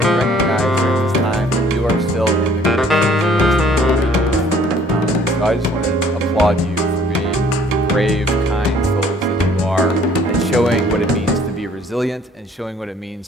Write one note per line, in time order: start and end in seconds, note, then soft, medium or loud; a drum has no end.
0.00 0.35 A#2 medium
0.00 0.28 C#3 medium
0.00 0.23 G#3 medium
0.00 0.28 G#3 medium
0.00 0.29 C4 medium
0.00 high bongo medium
0.00 high conga soft
0.00 low conga medium
0.00 high timbale medium
0.00 maracas medium
0.04 0.23 F3 loud
0.20 0.59 G3 medium
0.20 0.58 A#3 medium
0.20 high conga soft
0.20 low conga medium
0.20 high timbale medium
0.20 maracas soft
0.39 1.27 G2 medium
0.39 0.66 C#3 medium
0.39 0.66 G#3 medium
0.39 0.66 C4 medium
0.39 high bongo medium
0.39 low bongo medium
0.39 high conga medium
0.39 high timbale medium
0.39 low timbale medium
0.39 maracas soft
0.58 1.30 C3 medium
0.58 1.29 F3 medium
0.58 high bongo soft
0.58 high conga medium
0.58 maracas medium
0.76 1.03 F3 medium
0.76 1.03 A3 medium
0.76 1.03 A#3 medium
0.76 1.04 C4 medium
0.76 high bongo medium
0.76 high conga soft
0.76 high timbale medium
0.76 maracas medium
0.96 high bongo soft
0.96 high conga soft
0.96 maracas soft
1.14 1.41 F3 loud
1.14 1.41 A3 medium
1.14 1.41 A#3 medium
1.14 1.41 D4 medium
1.14 high bongo medium
1.14 high conga loud
1.14 high timbale loud
1.14 low timbale medium
1.14 maracas soft
1.33 1.85 C2 medium
1.33 high bongo soft
1.33 high conga soft
1.33 high timbale medium
1.33 maracas medium
1.51 1.78 G#3 medium
1.51 1.78 A#3 medium
1.51 1.79 E4 medium
1.51 high bongo medium
1.51 high conga soft
1.51 maracas medium
1.71 high conga soft
1.71 high timbale loud
1.71 maracas soft
1.89 2.77 F2 loud
1.89 2.15 G#3 medium
1.89 2.16 A#3 medium
1.89 2.16 C4 medium
1.89 high bongo medium
1.89 low bongo medium
1.89 high conga medium
1.89 high timbale medium
1.89 low timbale medium
1.89 maracas soft
2.08 high bongo soft
2.08 high conga medium
2.08 maracas medium
2.26 2.53 G3 loud
2.26 2.53 G#3 loud
2.26 2.54 D#4 loud
2.26 high bongo medium
2.26 high conga soft
2.26 high timbale loud
2.26 maracas loud
2.46 high bongo soft
2.46 high conga soft
2.46 high timbale medium
2.46 maracas soft
2.64 2.76 A#2 loud
2.64 2.76 D#3 medium
2.64 2.91 G3 medium
2.64 2.91 G#3 medium
2.64 2.91 D#4 medium
2.64 high bongo medium
2.64 high conga medium
2.64 high timbale medium
2.64 low timbale medium
2.64 maracas soft
2.77 2.83 C3 medium
2.77 2.83 D#3 medium
2.83 3.35 G#2 medium
2.83 high bongo soft
2.83 maracas medium
2.90 3.23 D#3 loud
2.90 3.23 G3 medium
3.01 3.28 G3 medium
3.01 3.28 G#3 medium
3.01 3.29 D#4 medium
3.01 high bongo medium
3.01 high conga soft
3.01 low conga medium
3.01 high timbale medium
3.01 maracas medium
3.21 3.40 F3 loud
3.21 3.39 G#3 medium
3.21 high conga soft
3.21 high timbale medium
3.21 maracas soft
3.39 4.27 C2 loud
3.39 3.61 F3 loud
3.39 3.66 G3 medium
3.39 3.66 G#3 medium
3.39 3.60 G#3 medium
3.39 3.66 D#4 medium
3.39 high bongo medium
3.39 low bongo medium
3.39 high conga medium
3.39 high timbale medium
3.39 low timbale medium
3.39 maracas soft
3.58 3.80 D#3 loud
3.58 3.78 G3 medium
3.58 high bongo soft
3.58 high conga medium
3.58 maracas medium
3.77 3.96 C3 loud
3.77 3.96 D#3 medium
3.77 4.03 F#3 medium
3.77 4.03 A#3 medium
3.77 4.04 D#4 medium
3.77 high bongo medium
3.77 high conga soft
3.77 high timbale medium
3.77 maracas loud
3.89 high bongo loud
3.96 4.49 A#2 medium
3.96 5.05 D#3 medium
3.96 high conga soft
3.96 maracas soft
4.02 high bongo medium
4.14 4.40 F#3 medium
4.14 4.41 A#3 medium
4.14 4.41 D#4 medium
4.14 low bongo medium
4.14 high conga loud
4.14 high timbale loud
4.14 low timbale medium
4.14 maracas soft
4.27 low bongo medium
4.33 4.85 F2 medium
4.33 high conga soft
4.33 high timbale medium
4.33 maracas medium
4.39 low bongo medium
4.51 4.78 G3 medium
4.51 4.78 A3 medium
4.51 4.78 D#4 loud
4.51 low bongo loud
4.51 high conga soft
4.51 high timbale medium
4.51 maracas medium
4.64 low bongo medium
4.70 high conga soft
4.70 low timbale loud
4.70 maracas soft
4.77 low bongo medium
4.89 5.78 A#1 loud
4.89 5.15 G3 medium
4.89 5.16 A3 medium
4.89 5.16 D#4 loud
4.89 low bongo medium
4.89 high conga medium
4.89 low timbale medium
4.89 maracas soft
5.02 low bongo medium
5.08 high conga medium
5.08 low timbale medium
5.08 maracas medium
5.15 low bongo medium
5.27 5.60 G#3 medium
5.27 5.60 C4 medium
5.27 5.60 C#4 loud
5.27 high bongo medium
5.27 high conga soft
5.27 high timbale medium
5.27 maracas medium
5.46 high bongo soft
5.46 high conga soft
5.46 high timbale medium
5.46 maracas soft
5.64 high bongo medium
5.64 high conga loud
5.64 high timbale medium
5.64 low timbale medium
5.64 maracas soft
5.74 5.81 G#3 medium
5.74 5.81 C4 medium
5.74 5.81 C#4 loud
5.83 6.36 F2 medium
5.83 6.10 G#3 medium
5.83 6.10 C4 medium
5.83 6.10 C#4 loud
5.83 high bongo soft
5.83 maracas medium
6.02 high bongo medium
6.02 high conga soft
6.02 high timbale medium
6.02 maracas medium
6.20 6.60 G#3 loud
6.20 6.60 C4 medium
6.20 6.61 C#4 loud
6.20 high conga soft
6.20 high timbale medium
6.20 maracas soft
6.39 7.28 F2 loud
6.39 high bongo medium
6.39 low bongo medium
6.39 high conga medium
6.39 high timbale medium
6.39 low timbale medium
6.39 maracas soft
6.58 high bongo soft
6.58 high conga medium
6.58 maracas medium
6.77 7.10 G#3 medium
6.77 7.10 D#4 medium
6.77 7.11 G4 loud
6.77 high bongo medium
6.77 high conga soft
6.77 high timbale medium
6.77 maracas medium
6.96 high bongo soft
6.96 high conga soft
6.96 maracas soft
7.15 high bongo medium
7.15 high conga medium
7.15 high timbale loud
7.15 low timbale medium
7.15 maracas soft
7.24 7.31 G#3 medium
7.24 7.31 D#4 medium
7.24 7.31 F4 medium
7.33 7.86 C2 medium
7.33 7.60 G#3 medium
7.33 7.60 D#4 medium
7.33 7.60 G4 medium
7.33 high bongo soft
7.33 high conga soft
7.33 high timbale medium
7.33 maracas medium
7.52 high bongo medium
7.52 high conga soft
7.52 maracas medium
7.71 8.10 G#3 medium
7.71 8.11 D#4 medium
7.71 8.11 G4 loud
7.71 high conga soft
7.71 high timbale medium
7.71 maracas soft
7.90 8.78 C2 medium
7.90 high bongo medium
7.90 low bongo medium
7.90 high conga medium
7.90 high timbale medium
7.90 low timbale medium
7.90 maracas soft
8.08 high bongo soft
8.08 high conga loud
8.08 maracas medium
8.27 8.61 A#3 medium
8.27 8.61 C#4 medium
8.27 8.61 E4 medium
8.27 8.61 G#4 loud
8.27 high bongo medium
8.27 high conga soft
8.27 high timbale loud
8.27 maracas medium
8.46 high bongo soft
8.46 high conga soft
8.46 high timbale medium
8.46 maracas soft
8.65 high bongo medium
8.65 high conga loud
8.65 high timbale medium
8.65 low timbale medium
8.65 maracas soft
8.75 8.81 A#3 medium
8.75 8.81 C#4 medium
8.75 8.81 E4 medium
8.75 8.82 G#4 medium
8.83 9.36 G2 medium
8.83 9.10 A#3 medium
8.83 9.10 C#4 medium
8.83 9.11 E4 medium
8.83 9.11 G#4 medium
8.83 high bongo soft
8.83 maracas medium
9.02 high bongo medium
9.02 high conga soft
9.02 high timbale medium
9.02 maracas medium
9.21 9.61 A#3 medium
9.21 9.61 C#4 medium
9.21 9.61 E4 medium
9.21 9.62 G#4 loud
9.21 high conga soft
9.21 high timbale medium
9.21 maracas soft
9.39 10.28 F#2 loud
9.39 high bongo medium
9.39 low bongo medium
9.39 high conga medium
9.39 high timbale medium
9.39 low timbale medium
9.39 maracas soft
9.59 high bongo soft
9.59 high conga medium
9.59 maracas medium
9.78 10.11 A#3 medium
9.78 10.11 D#4 medium
9.78 10.11 E4 medium
9.78 10.11 G#4 loud
9.78 high bongo medium
9.78 high conga soft
9.78 high timbale medium
9.78 maracas medium
9.90 high bongo medium
9.96 high conga soft
9.96 high timbale medium
9.96 maracas soft
10.03 high bongo medium
10.15 high bongo medium
10.15 high conga medium
10.15 high timbale medium
10.15 maracas soft
10.25 10.31 A#3 medium
10.25 10.32 D#4 medium
10.25 10.32 E4 medium
10.25 10.32 G#4 medium
10.29 low bongo medium
10.34 10.86 F#2 medium
10.34 10.60 A#3 medium
10.34 10.61 D#4 medium
10.34 10.61 E4 medium
10.34 10.61 G#4 medium
10.34 high conga medium
10.34 low timbale medium
10.34 maracas medium
10.41 low bongo medium
10.53 low bongo medium
10.53 high conga medium
10.53 low timbale medium
10.53 maracas medium
10.66 low bongo medium
10.71 11.11 A#3 loud
10.71 11.11 D#4 medium
10.71 11.11 E4 medium
10.71 11.12 G#4 loud
10.71 low conga medium
10.71 maracas soft
10.79 low bongo medium
10.90 11.23 F2 loud
10.90 low bongo loud
10.90 maracas soft
11.04 low bongo medium
11.09 low conga loud
11.09 low timbale medium
11.09 maracas medium
11.16 low bongo medium
11.27 11.45 F1 medium
11.27 11.45 G#3 medium
11.27 11.45 D#4 medium
11.27 11.45 G4 medium
11.27 low bongo medium
11.27 low conga medium
11.27 low timbale loud
11.27 maracas loud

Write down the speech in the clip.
I recognize during this time that you are still in the group that is the most inconvenienced. Um, and so I just want to applaud you for being the brave, kind souls that you are and showing what it means to be resilient and showing what it means